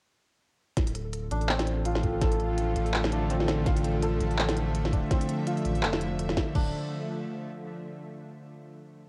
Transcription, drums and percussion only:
0.77 kick, snare, closed hi-hat
0.87 open hi-hat
0.95 closed hi-hat
1.13 closed hi-hat
1.31 closed hi-hat
1.41 open hi-hat
1.49 clap
1.59 snare, open hi-hat
1.67 closed hi-hat
1.85 closed hi-hat
1.95 snare
2.03 kick, closed hi-hat
2.21 kick, snare, closed hi-hat
2.32 open hi-hat
2.40 closed hi-hat
2.58 closed hi-hat
2.76 closed hi-hat
2.86 open hi-hat
2.94 clap
3.04 snare
3.12 closed hi-hat
3.30 closed hi-hat
3.40 snare
3.48 snare, closed hi-hat
3.66 kick, snare, closed hi-hat
3.76 open hi-hat
3.84 closed hi-hat
4.02 closed hi-hat
4.20 closed hi-hat
4.30 open hi-hat
4.38 clap
4.48 snare, open hi-hat
4.56 closed hi-hat
4.74 closed hi-hat
4.85 snare
4.93 kick, closed hi-hat
5.11 kick, snare, closed hi-hat
5.21 open hi-hat
5.29 closed hi-hat
5.47 closed hi-hat
5.57 open hi-hat
5.65 closed hi-hat
5.75 open hi-hat
5.83 clap
5.93 snare
6.01 closed hi-hat
6.19 closed hi-hat
6.29 snare
6.37 kick, snare, closed hi-hat
6.55 kick, crash

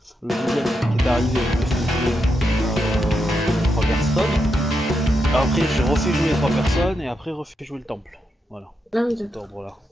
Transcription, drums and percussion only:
0.30 snare
0.47 snare
0.65 snare
0.82 mid tom
1.00 kick, open hi-hat
1.18 open hi-hat
1.36 snare, open hi-hat
1.53 kick, open hi-hat
1.62 kick
1.71 kick, open hi-hat
1.89 open hi-hat
2.06 snare, open hi-hat
2.24 kick, open hi-hat
2.41 kick, open hi-hat
2.59 open hi-hat
2.76 snare, open hi-hat
2.94 kick, open hi-hat
3.03 kick
3.12 kick, open hi-hat
3.29 open hi-hat
3.47 snare, open hi-hat
3.65 kick, open hi-hat
3.83 kick, open hi-hat
4.01 open hi-hat
4.18 snare, open hi-hat
4.36 kick, open hi-hat
4.45 kick
4.53 kick, open hi-hat
4.72 open hi-hat
4.89 snare, open hi-hat
5.07 kick, open hi-hat
5.25 kick, open hi-hat
5.43 open hi-hat
5.60 snare, open hi-hat
5.78 kick, open hi-hat
5.87 kick
5.96 kick, open hi-hat
6.14 open hi-hat
6.32 snare
6.50 snare
6.67 kick, crash

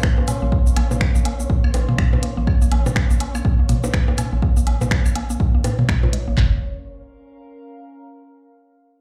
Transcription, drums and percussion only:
0.03 finger snap, kick
0.18 high bongo
0.28 closed hi-hat, mid tom, low woodblock, shaker
0.52 kick
0.67 shaker
0.76 closed hi-hat, high woodblock, low woodblock
0.91 mid tom, high bongo, shaker
1.01 finger snap, kick
1.15 shaker
1.25 closed hi-hat, low woodblock
1.40 shaker
1.50 kick
1.64 high woodblock
1.74 closed hi-hat, high bongo, shaker
1.89 mid tom
1.98 finger snap, kick
2.13 mid tom, high bongo
2.23 closed hi-hat
2.47 kick, high woodblock
2.62 shaker
2.72 closed hi-hat, low woodblock
2.86 mid tom, high bongo, shaker
2.96 finger snap, kick
3.10 shaker
3.20 closed hi-hat, low woodblock
3.35 high woodblock, shaker
3.45 kick
3.69 closed hi-hat, mid tom, shaker
3.84 high bongo, shaker
3.94 finger snap, kick
4.08 high bongo
4.18 closed hi-hat, mid tom, high woodblock, low woodblock, shaker
4.42 kick
4.57 shaker
4.67 closed hi-hat, low woodblock
4.81 mid tom, high bongo, shaker
4.91 finger snap, kick
5.06 high woodblock, shaker
5.16 closed hi-hat, low woodblock
5.30 shaker
5.40 kick
5.64 closed hi-hat, high bongo, shaker
5.79 mid tom
5.89 finger snap, kick, high woodblock
6.03 mid tom, high bongo
6.13 closed hi-hat
6.37 kick, clap, floor tom

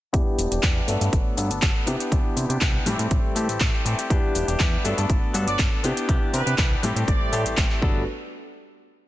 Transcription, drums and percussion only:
0.14 kick, closed hi-hat, shaker
0.39 open hi-hat, shaker
0.52 closed hi-hat, shaker
0.63 kick, clap, closed hi-hat, shaker
0.88 open hi-hat, shaker
1.01 closed hi-hat, shaker
1.13 kick, closed hi-hat, shaker
1.38 open hi-hat, shaker
1.51 closed hi-hat, shaker
1.62 kick, clap, closed hi-hat, shaker
1.87 open hi-hat, shaker
2.00 closed hi-hat, shaker
2.12 kick, closed hi-hat, shaker
2.37 open hi-hat, shaker
2.50 closed hi-hat, shaker
2.61 kick, clap, closed hi-hat, shaker
2.86 open hi-hat, shaker
2.99 closed hi-hat, shaker
3.11 kick, closed hi-hat, shaker
3.36 open hi-hat, shaker
3.49 closed hi-hat, shaker
3.60 kick, clap, closed hi-hat, shaker
3.74 clap
3.86 open hi-hat, shaker
3.99 closed hi-hat, shaker
4.10 kick, closed hi-hat, shaker
4.35 open hi-hat, shaker
4.48 closed hi-hat, shaker
4.60 kick, clap, closed hi-hat, shaker
4.85 open hi-hat, shaker
4.98 closed hi-hat, shaker
5.10 kick, closed hi-hat, shaker
5.34 open hi-hat, shaker
5.48 closed hi-hat, shaker
5.59 kick, clap, closed hi-hat, shaker
5.84 open hi-hat, shaker
5.97 closed hi-hat, shaker
6.09 kick, closed hi-hat, shaker
6.34 open hi-hat, shaker
6.47 closed hi-hat, shaker
6.58 kick, clap, closed hi-hat, shaker
6.83 open hi-hat, shaker
6.96 closed hi-hat, shaker
7.08 kick, closed hi-hat, shaker
7.33 open hi-hat, shaker
7.46 closed hi-hat, shaker
7.57 kick, clap, closed hi-hat, shaker
7.70 clap
7.82 kick

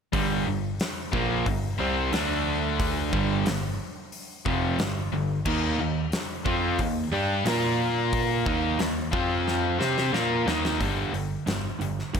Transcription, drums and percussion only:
0.13 kick, open hi-hat
0.80 snare, open hi-hat
1.13 kick
1.46 kick, open hi-hat
2.13 snare, open hi-hat
2.80 kick, open hi-hat
3.13 kick
3.46 snare, open hi-hat
4.12 open hi-hat
4.46 kick
4.79 snare, open hi-hat
5.45 kick, crash
6.12 snare, open hi-hat
6.46 kick
6.79 kick, open hi-hat
7.46 snare, open hi-hat
8.13 kick, open hi-hat
8.46 kick
8.79 snare, open hi-hat
9.13 kick
9.48 snare
9.81 snare
9.98 snare
10.14 snare
10.48 snare
10.65 snare
10.81 kick, open hi-hat
11.14 open hi-hat
11.47 snare, open hi-hat
11.81 open hi-hat
11.99 snare
12.15 kick, open hi-hat

